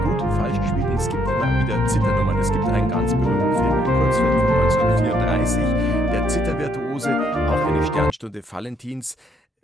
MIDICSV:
0, 0, Header, 1, 2, 480
1, 0, Start_track
1, 0, Tempo, 610376
1, 1125, Time_signature, 3, 2, 24, 8
1, 3050, Tempo, 626959
1, 6282, End_track
2, 0, Start_track
2, 0, Title_t, "Pipe organ"
2, 0, Program_c, 0, 19
2, 0, Note_on_c, 0, 29, 67
2, 0, Note_on_c, 0, 41, 67
2, 49, Note_on_c, 0, 68, 58
2, 81, Note_off_c, 0, 29, 0
2, 81, Note_off_c, 0, 41, 0
2, 152, Note_off_c, 0, 68, 0
2, 168, Note_on_c, 0, 32, 62
2, 169, Note_on_c, 0, 65, 56
2, 171, Note_on_c, 0, 44, 73
2, 317, Note_off_c, 0, 32, 0
2, 319, Note_off_c, 0, 44, 0
2, 400, Note_on_c, 0, 43, 70
2, 404, Note_on_c, 0, 31, 77
2, 506, Note_off_c, 0, 43, 0
2, 508, Note_off_c, 0, 31, 0
2, 524, Note_on_c, 0, 29, 74
2, 525, Note_on_c, 0, 41, 71
2, 580, Note_off_c, 0, 65, 0
2, 628, Note_off_c, 0, 29, 0
2, 629, Note_off_c, 0, 41, 0
2, 647, Note_on_c, 0, 27, 81
2, 647, Note_on_c, 0, 67, 72
2, 648, Note_on_c, 0, 39, 78
2, 750, Note_off_c, 0, 67, 0
2, 767, Note_on_c, 0, 69, 60
2, 795, Note_off_c, 0, 27, 0
2, 796, Note_off_c, 0, 39, 0
2, 870, Note_off_c, 0, 69, 0
2, 881, Note_on_c, 0, 70, 69
2, 882, Note_on_c, 0, 43, 78
2, 885, Note_on_c, 0, 31, 71
2, 986, Note_off_c, 0, 70, 0
2, 996, Note_on_c, 0, 72, 67
2, 1031, Note_off_c, 0, 43, 0
2, 1033, Note_off_c, 0, 31, 0
2, 1103, Note_off_c, 0, 72, 0
2, 1117, Note_on_c, 0, 36, 65
2, 1117, Note_on_c, 0, 48, 73
2, 1117, Note_on_c, 0, 79, 80
2, 1268, Note_off_c, 0, 36, 0
2, 1268, Note_off_c, 0, 48, 0
2, 1268, Note_off_c, 0, 79, 0
2, 1352, Note_on_c, 0, 34, 73
2, 1354, Note_on_c, 0, 46, 71
2, 1356, Note_on_c, 0, 70, 84
2, 1461, Note_off_c, 0, 34, 0
2, 1461, Note_off_c, 0, 46, 0
2, 1472, Note_on_c, 0, 33, 73
2, 1474, Note_on_c, 0, 45, 70
2, 1507, Note_off_c, 0, 70, 0
2, 1580, Note_off_c, 0, 33, 0
2, 1581, Note_off_c, 0, 45, 0
2, 1589, Note_on_c, 0, 72, 78
2, 1591, Note_on_c, 0, 43, 74
2, 1593, Note_on_c, 0, 31, 72
2, 1743, Note_off_c, 0, 72, 0
2, 1834, Note_on_c, 0, 70, 82
2, 1942, Note_off_c, 0, 70, 0
2, 1957, Note_on_c, 0, 69, 77
2, 2011, Note_off_c, 0, 43, 0
2, 2012, Note_off_c, 0, 31, 0
2, 2064, Note_off_c, 0, 69, 0
2, 2077, Note_on_c, 0, 33, 74
2, 2077, Note_on_c, 0, 45, 83
2, 2079, Note_on_c, 0, 65, 82
2, 2229, Note_off_c, 0, 33, 0
2, 2229, Note_off_c, 0, 45, 0
2, 2230, Note_off_c, 0, 65, 0
2, 2314, Note_on_c, 0, 34, 68
2, 2315, Note_on_c, 0, 69, 88
2, 2317, Note_on_c, 0, 46, 79
2, 2422, Note_off_c, 0, 34, 0
2, 2424, Note_off_c, 0, 46, 0
2, 2441, Note_on_c, 0, 36, 74
2, 2445, Note_on_c, 0, 48, 74
2, 2467, Note_off_c, 0, 69, 0
2, 2546, Note_off_c, 0, 36, 0
2, 2548, Note_off_c, 0, 48, 0
2, 2559, Note_on_c, 0, 55, 90
2, 2559, Note_on_c, 0, 70, 74
2, 2561, Note_on_c, 0, 43, 83
2, 2562, Note_on_c, 0, 62, 75
2, 2667, Note_off_c, 0, 62, 0
2, 2680, Note_on_c, 0, 63, 69
2, 2710, Note_off_c, 0, 55, 0
2, 2712, Note_off_c, 0, 43, 0
2, 2786, Note_off_c, 0, 63, 0
2, 2801, Note_on_c, 0, 46, 90
2, 2803, Note_on_c, 0, 65, 76
2, 2805, Note_on_c, 0, 34, 91
2, 2909, Note_off_c, 0, 65, 0
2, 2918, Note_on_c, 0, 67, 74
2, 2953, Note_off_c, 0, 46, 0
2, 2956, Note_off_c, 0, 34, 0
2, 2978, Note_off_c, 0, 70, 0
2, 3042, Note_on_c, 0, 36, 89
2, 3045, Note_on_c, 0, 48, 87
2, 3045, Note_on_c, 0, 72, 73
2, 3192, Note_off_c, 0, 36, 0
2, 3194, Note_off_c, 0, 48, 0
2, 3280, Note_on_c, 0, 34, 81
2, 3280, Note_on_c, 0, 46, 77
2, 3386, Note_off_c, 0, 34, 0
2, 3386, Note_off_c, 0, 46, 0
2, 3402, Note_on_c, 0, 33, 75
2, 3404, Note_on_c, 0, 45, 73
2, 3438, Note_off_c, 0, 67, 0
2, 3508, Note_off_c, 0, 33, 0
2, 3508, Note_off_c, 0, 45, 0
2, 3524, Note_on_c, 0, 29, 85
2, 3525, Note_on_c, 0, 41, 83
2, 3525, Note_on_c, 0, 69, 82
2, 3675, Note_off_c, 0, 29, 0
2, 3675, Note_off_c, 0, 69, 0
2, 3676, Note_off_c, 0, 41, 0
2, 3759, Note_on_c, 0, 33, 74
2, 3762, Note_on_c, 0, 45, 76
2, 3762, Note_on_c, 0, 65, 69
2, 3869, Note_off_c, 0, 65, 0
2, 3874, Note_off_c, 0, 72, 0
2, 3888, Note_on_c, 0, 63, 63
2, 3912, Note_off_c, 0, 33, 0
2, 3914, Note_off_c, 0, 45, 0
2, 3993, Note_off_c, 0, 63, 0
2, 4006, Note_on_c, 0, 46, 68
2, 4006, Note_on_c, 0, 74, 65
2, 4008, Note_on_c, 0, 34, 67
2, 4009, Note_on_c, 0, 65, 62
2, 4115, Note_off_c, 0, 65, 0
2, 4134, Note_on_c, 0, 63, 62
2, 4238, Note_off_c, 0, 63, 0
2, 4250, Note_on_c, 0, 62, 65
2, 4356, Note_off_c, 0, 62, 0
2, 4372, Note_on_c, 0, 60, 60
2, 4478, Note_off_c, 0, 60, 0
2, 4495, Note_on_c, 0, 62, 62
2, 4600, Note_off_c, 0, 62, 0
2, 4616, Note_on_c, 0, 63, 62
2, 4721, Note_off_c, 0, 63, 0
2, 4741, Note_on_c, 0, 65, 63
2, 4844, Note_off_c, 0, 65, 0
2, 4855, Note_on_c, 0, 67, 60
2, 5052, Note_off_c, 0, 46, 0
2, 5052, Note_off_c, 0, 74, 0
2, 5053, Note_off_c, 0, 34, 0
2, 5378, Note_off_c, 0, 67, 0
2, 5462, Note_on_c, 0, 58, 84
2, 5465, Note_on_c, 0, 62, 67
2, 5465, Note_on_c, 0, 77, 65
2, 5568, Note_off_c, 0, 77, 0
2, 5584, Note_on_c, 0, 75, 67
2, 5610, Note_off_c, 0, 58, 0
2, 5612, Note_off_c, 0, 62, 0
2, 5686, Note_off_c, 0, 75, 0
2, 5702, Note_on_c, 0, 74, 71
2, 5704, Note_on_c, 0, 50, 85
2, 5705, Note_on_c, 0, 65, 67
2, 5706, Note_on_c, 0, 38, 88
2, 5803, Note_off_c, 0, 74, 0
2, 5820, Note_on_c, 0, 72, 70
2, 5849, Note_off_c, 0, 50, 0
2, 5850, Note_off_c, 0, 65, 0
2, 5851, Note_off_c, 0, 38, 0
2, 5921, Note_off_c, 0, 72, 0
2, 5935, Note_on_c, 0, 51, 78
2, 5936, Note_on_c, 0, 67, 67
2, 5938, Note_on_c, 0, 39, 84
2, 5939, Note_on_c, 0, 70, 69
2, 6081, Note_off_c, 0, 51, 0
2, 6082, Note_off_c, 0, 67, 0
2, 6083, Note_off_c, 0, 39, 0
2, 6084, Note_off_c, 0, 70, 0
2, 6165, Note_on_c, 0, 38, 84
2, 6165, Note_on_c, 0, 72, 67
2, 6166, Note_on_c, 0, 50, 83
2, 6168, Note_on_c, 0, 69, 68
2, 6269, Note_off_c, 0, 38, 0
2, 6270, Note_off_c, 0, 50, 0
2, 6282, Note_off_c, 0, 69, 0
2, 6282, Note_off_c, 0, 72, 0
2, 6282, End_track
0, 0, End_of_file